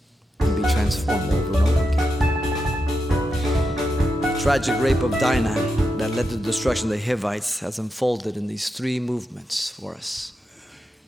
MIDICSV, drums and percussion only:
0, 0, Header, 1, 2, 480
1, 0, Start_track
1, 0, Key_signature, 2, "major"
1, 0, Tempo, 447094
1, 435, Time_signature, 4, 2, 24, 8
1, 9866, End_track
2, 0, Start_track
2, 0, Title_t, "Drums"
2, 441, Note_on_c, 9, 36, 92
2, 441, Note_on_c, 9, 42, 55
2, 548, Note_off_c, 9, 36, 0
2, 548, Note_off_c, 9, 42, 0
2, 683, Note_on_c, 9, 42, 73
2, 790, Note_off_c, 9, 42, 0
2, 814, Note_on_c, 9, 37, 70
2, 814, Note_on_c, 9, 42, 55
2, 922, Note_off_c, 9, 37, 0
2, 922, Note_off_c, 9, 42, 0
2, 924, Note_on_c, 9, 36, 78
2, 928, Note_on_c, 9, 42, 55
2, 1032, Note_off_c, 9, 36, 0
2, 1035, Note_off_c, 9, 42, 0
2, 1169, Note_on_c, 9, 42, 73
2, 1277, Note_off_c, 9, 42, 0
2, 1298, Note_on_c, 9, 42, 56
2, 1406, Note_off_c, 9, 42, 0
2, 1406, Note_on_c, 9, 36, 99
2, 1406, Note_on_c, 9, 42, 54
2, 1513, Note_off_c, 9, 36, 0
2, 1513, Note_off_c, 9, 42, 0
2, 1646, Note_on_c, 9, 42, 73
2, 1753, Note_off_c, 9, 42, 0
2, 1780, Note_on_c, 9, 37, 77
2, 1780, Note_on_c, 9, 42, 60
2, 1888, Note_off_c, 9, 37, 0
2, 1888, Note_off_c, 9, 42, 0
2, 1888, Note_on_c, 9, 36, 75
2, 1888, Note_on_c, 9, 42, 56
2, 1995, Note_off_c, 9, 36, 0
2, 1995, Note_off_c, 9, 42, 0
2, 2130, Note_on_c, 9, 37, 77
2, 2130, Note_on_c, 9, 42, 79
2, 2237, Note_off_c, 9, 37, 0
2, 2237, Note_off_c, 9, 42, 0
2, 2258, Note_on_c, 9, 42, 62
2, 2365, Note_off_c, 9, 42, 0
2, 2368, Note_on_c, 9, 42, 52
2, 2369, Note_on_c, 9, 36, 96
2, 2475, Note_off_c, 9, 42, 0
2, 2477, Note_off_c, 9, 36, 0
2, 2610, Note_on_c, 9, 42, 76
2, 2717, Note_off_c, 9, 42, 0
2, 2742, Note_on_c, 9, 37, 74
2, 2742, Note_on_c, 9, 42, 51
2, 2849, Note_off_c, 9, 37, 0
2, 2849, Note_off_c, 9, 42, 0
2, 2852, Note_on_c, 9, 36, 73
2, 2855, Note_on_c, 9, 42, 55
2, 2960, Note_off_c, 9, 36, 0
2, 2963, Note_off_c, 9, 42, 0
2, 3093, Note_on_c, 9, 42, 69
2, 3201, Note_off_c, 9, 42, 0
2, 3225, Note_on_c, 9, 42, 53
2, 3332, Note_off_c, 9, 42, 0
2, 3335, Note_on_c, 9, 36, 99
2, 3337, Note_on_c, 9, 42, 55
2, 3443, Note_off_c, 9, 36, 0
2, 3444, Note_off_c, 9, 42, 0
2, 3577, Note_on_c, 9, 42, 70
2, 3684, Note_off_c, 9, 42, 0
2, 3702, Note_on_c, 9, 37, 78
2, 3702, Note_on_c, 9, 42, 52
2, 3810, Note_off_c, 9, 37, 0
2, 3810, Note_off_c, 9, 42, 0
2, 3811, Note_on_c, 9, 42, 53
2, 3815, Note_on_c, 9, 36, 77
2, 3918, Note_off_c, 9, 42, 0
2, 3922, Note_off_c, 9, 36, 0
2, 4055, Note_on_c, 9, 37, 81
2, 4055, Note_on_c, 9, 42, 72
2, 4163, Note_off_c, 9, 37, 0
2, 4163, Note_off_c, 9, 42, 0
2, 4186, Note_on_c, 9, 42, 56
2, 4294, Note_off_c, 9, 42, 0
2, 4297, Note_on_c, 9, 36, 93
2, 4297, Note_on_c, 9, 42, 51
2, 4404, Note_off_c, 9, 36, 0
2, 4404, Note_off_c, 9, 42, 0
2, 4536, Note_on_c, 9, 42, 76
2, 4644, Note_off_c, 9, 42, 0
2, 4670, Note_on_c, 9, 37, 75
2, 4670, Note_on_c, 9, 42, 55
2, 4777, Note_off_c, 9, 37, 0
2, 4777, Note_off_c, 9, 42, 0
2, 4778, Note_on_c, 9, 36, 73
2, 4781, Note_on_c, 9, 42, 57
2, 4885, Note_off_c, 9, 36, 0
2, 4888, Note_off_c, 9, 42, 0
2, 5020, Note_on_c, 9, 42, 72
2, 5127, Note_off_c, 9, 42, 0
2, 5149, Note_on_c, 9, 42, 59
2, 5256, Note_off_c, 9, 42, 0
2, 5256, Note_on_c, 9, 36, 103
2, 5257, Note_on_c, 9, 42, 58
2, 5364, Note_off_c, 9, 36, 0
2, 5365, Note_off_c, 9, 42, 0
2, 5497, Note_on_c, 9, 42, 78
2, 5604, Note_off_c, 9, 42, 0
2, 5621, Note_on_c, 9, 37, 78
2, 5621, Note_on_c, 9, 42, 61
2, 5728, Note_off_c, 9, 37, 0
2, 5728, Note_off_c, 9, 42, 0
2, 5730, Note_on_c, 9, 42, 57
2, 5731, Note_on_c, 9, 36, 78
2, 5838, Note_off_c, 9, 42, 0
2, 5839, Note_off_c, 9, 36, 0
2, 5970, Note_on_c, 9, 37, 75
2, 5970, Note_on_c, 9, 42, 73
2, 6078, Note_off_c, 9, 37, 0
2, 6078, Note_off_c, 9, 42, 0
2, 6098, Note_on_c, 9, 42, 60
2, 6205, Note_off_c, 9, 42, 0
2, 6210, Note_on_c, 9, 36, 96
2, 6212, Note_on_c, 9, 42, 51
2, 6317, Note_off_c, 9, 36, 0
2, 6319, Note_off_c, 9, 42, 0
2, 6449, Note_on_c, 9, 42, 82
2, 6556, Note_off_c, 9, 42, 0
2, 6578, Note_on_c, 9, 37, 74
2, 6578, Note_on_c, 9, 42, 57
2, 6686, Note_off_c, 9, 37, 0
2, 6686, Note_off_c, 9, 42, 0
2, 6687, Note_on_c, 9, 36, 76
2, 6687, Note_on_c, 9, 42, 55
2, 6794, Note_off_c, 9, 36, 0
2, 6794, Note_off_c, 9, 42, 0
2, 6925, Note_on_c, 9, 42, 71
2, 7033, Note_off_c, 9, 42, 0
2, 7057, Note_on_c, 9, 42, 55
2, 7164, Note_off_c, 9, 42, 0
2, 7164, Note_on_c, 9, 36, 95
2, 7166, Note_on_c, 9, 42, 52
2, 7271, Note_off_c, 9, 36, 0
2, 7273, Note_off_c, 9, 42, 0
2, 7402, Note_on_c, 9, 42, 74
2, 7509, Note_off_c, 9, 42, 0
2, 7532, Note_on_c, 9, 37, 79
2, 7532, Note_on_c, 9, 42, 57
2, 7639, Note_off_c, 9, 37, 0
2, 7639, Note_off_c, 9, 42, 0
2, 7641, Note_on_c, 9, 36, 76
2, 7644, Note_on_c, 9, 42, 51
2, 7749, Note_off_c, 9, 36, 0
2, 7751, Note_off_c, 9, 42, 0
2, 7882, Note_on_c, 9, 38, 53
2, 7989, Note_off_c, 9, 38, 0
2, 8010, Note_on_c, 9, 43, 76
2, 8118, Note_off_c, 9, 43, 0
2, 9866, End_track
0, 0, End_of_file